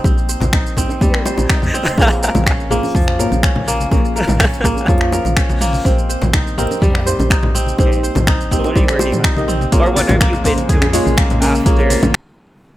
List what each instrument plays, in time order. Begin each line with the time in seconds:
Already playing: kora G3 D#4 C5
0.04 fm bass A#1, synth stab A#3 D#4 G4 C5, kora C4, kick, low bongo, shaker
0.18 shaker
0.29 kora C5, shaker
0.40 fm bass A#1, high bongo, high conga, low conga, shaker
0.53 kora D#4, finger snap, kick, shaker
0.66 shaker
0.77 fm bass A#1, synth stab A#3 D#4 G4 C5, kora C4, kick, low conga, shaker
0.89 low bongo, shaker
1.01 fm bass F2, kora G3, synth stab A#3 D#4 G4 C5, kick, shaker
1.14 finger snap
1.26 kora C5, high bongo, shaker
1.38 fm bass A#1, high bongo, shaker
1.50 kora D#4, finger snap, kick, shaker
1.62 fm bass F2, high conga, shaker
1.74 kora C4, high conga, shaker
1.87 high conga, shaker
1.98 fm bass A#1, synth stab A#3 F4 G#4 C#5, kora A#3, kick, low bongo, shaker
2.12 shaker
2.23 kora A#4, shaker
2.35 fm bass A#1, mid tom, high bongo, high conga, low conga, shaker
2.46 kora C#4, finger snap, kick, high conga, shaker
2.60 shaker
2.70 fm bass A#1, synth stab A#3 F4 G#4 C5, kora A#3, low conga, shaker
2.83 low bongo, shaker
2.95 fm bass F2, kora F3, kick, mid tom, shaker
3.08 finger snap
3.19 synth stab A#3 F4 G#4 C#5, kora A#4, low conga, shaker
3.32 fm bass A#1, low bongo, high conga, shaker
3.43 kora C#4, finger snap, kick, shaker
3.56 fm bass A#1, high conga, low conga
3.67 kora A#3, high conga, shaker
3.80 high conga, shaker
3.91 fm bass A#1, synth stab A#3 F4 G#4 C#5, kora A#3, kick, low bongo, shaker
4.05 shaker
4.16 kora A#4, shaker
4.28 fm bass A#1, mid tom, high bongo, high conga, low conga, shaker
4.40 kora C#4, finger snap, kick, high conga, shaker
4.53 shaker
4.64 fm bass A#1, kora A#3, synth stab A#3 F4 G#4 C#5, kick, low conga, shaker
4.77 low bongo, shaker
4.88 fm bass F2, kora F3, synth stab A#3 F4 G#4 C#5, kick, shaker
5.01 finger snap
5.12 kora A#4, high bongo, shaker
5.25 fm bass A#1, mid tom, high bongo, shaker
5.37 kora C#4, finger snap, kick, shaker
5.50 fm bass A#1, high conga, shaker
5.61 kora A#3, mid tom, high conga, shaker
5.73 high conga, shaker
5.85 fm bass A#1, synth stab A#3 D#4 G4 C5, kora C4, kick, low bongo, shaker
5.98 shaker
6.09 kora C5, shaker
6.22 fm bass A#1, mid tom, high bongo, high conga, low conga, shaker
6.33 kora D#4, finger snap, kick, high conga, shaker
6.47 shaker
6.58 fm bass A#1, synth stab A#3 D#4 G4 A#4, kora C4, low conga, shaker
6.71 low bongo, shaker
6.82 fm bass F2, kora G3, kick, mid tom, shaker
6.95 finger snap
7.06 synth stab A#3 D#4 G4 C5, kora C5, low conga, shaker
7.19 fm bass A#1, low bongo, high conga, shaker
7.30 kora D#4, finger snap, kick, shaker
7.43 fm bass A#1, high conga, low conga
7.54 kora C4, high conga, shaker
7.66 high conga, shaker
7.78 fm bass A#1, synth stab A#3 D#4 G4 C5, kora C4, kick, low bongo, shaker
7.92 shaker
8.03 kora C5, shaker
8.15 fm bass A#1, mid tom, high bongo, low bongo, high conga, low conga, shaker
8.27 kora D#4, finger snap, kick, high conga, shaker
8.41 shaker
8.51 fm bass A#1, synth stab A#3 D#4 G4 C5, kora C4, kick, low conga, shaker
8.64 high bongo, low bongo, shaker
8.76 fm bass A#1, kora G3, synth stab A#3 D#4 G4 C5, kick, shaker
8.88 finger snap, shaker
8.99 kora C5, high bongo, shaker
9.12 fm bass A#2, mid tom, high bongo, shaker
9.24 kora D#4, finger snap, kick, shaker
9.37 fm bass A#1, synth stab A#3 D#4 G4 D#5, high conga, shaker
9.48 kora C4, mid tom, high conga, shaker
9.61 high conga, shaker
9.72 fm bass A#1, string section C#3 G#3 A#3, kora A#3, synth stab A#3 F4 G#4 C#5, kick, closed hi-hat, shaker
9.86 shaker
9.96 kora F4, open hi-hat, low bongo, high conga, shaker
10.09 fm bass A#1, closed hi-hat, mid tom, high bongo, high conga, low conga, shaker
10.20 kora A#3, finger snap, kick, closed hi-hat, low bongo, shaker
10.33 high conga, shaker
10.44 fm bass A#1, synth stab A#3 F4 G#4 C5, kora A#3, kick, open hi-hat, low conga, shaker
10.58 closed hi-hat, low bongo, shaker
10.69 fm bass F2, kora G#4, kick, closed hi-hat, mid tom, shaker
10.82 finger snap, closed hi-hat, low bongo, shaker
10.93 kora G#3, synth stab A#3 F4 G#4 C#5, open hi-hat, low conga, shaker
11.06 fm bass A#1, high conga, shaker
11.17 kora A#3, finger snap, kick, closed hi-hat, low bongo, high conga, shaker
11.30 fm bass A#1, closed hi-hat, low conga, shaker
11.42 kora A#3, open hi-hat, low bongo, shaker
11.55 shaker
11.66 fm bass A#1, kora A#3, synth stab A#3 F4 G#4 C#5, kick, closed hi-hat, shaker
11.79 low bongo, shaker
11.90 kora F4, open hi-hat, high conga, shaker
12.03 fm bass A#1, closed hi-hat, mid tom, high bongo, low bongo, high conga, low conga, shaker